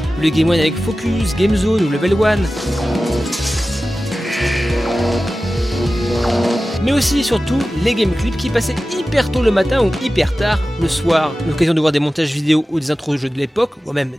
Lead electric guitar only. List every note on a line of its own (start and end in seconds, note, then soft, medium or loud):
0.04 1.24 F#4 loud
1.20 1.78 G#4 loud
1.79 2.36 A4 loud
2.37 3.02 B4 loud
3.02 3.24 A4 loud
3.24 3.54 G#4 loud
3.53 4.08 C#5 loud
4.70 5.30 E4 loud
5.28 5.82 A4 loud
5.86 7.06 G#4 loud
7.03 7.32 F#4 loud
7.32 9.03 E4 medium
9.36 9.96 F#4 loud
9.94 10.36 B4 loud
10.36 10.48 A4 loud
10.52 11.64 A4 loud